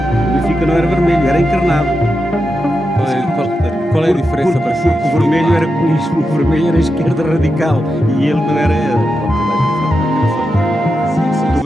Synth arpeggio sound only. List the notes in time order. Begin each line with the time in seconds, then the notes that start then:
0.12 A#2
0.44 G#3
0.75 F4
1.07 F4
1.38 D3
1.70 D3
2.02 A#2
2.33 G#3
2.65 D4
2.96 A#2
3.28 F3
3.59 F2
3.91 A#2
4.22 D#2
4.54 C#3
4.86 F2
5.17 A#2
5.49 G#2
5.80 F3
6.12 F3
6.43 D#2
6.75 D#2
7.07 C#3
7.38 F2
7.70 A#2
8.01 A#2
8.33 F3
8.64 F2
8.96 A#2
9.28 D#2
9.59 C#3
9.91 F2
10.22 A#2
10.54 G#2
10.86 F3
11.17 F3
11.49 D#2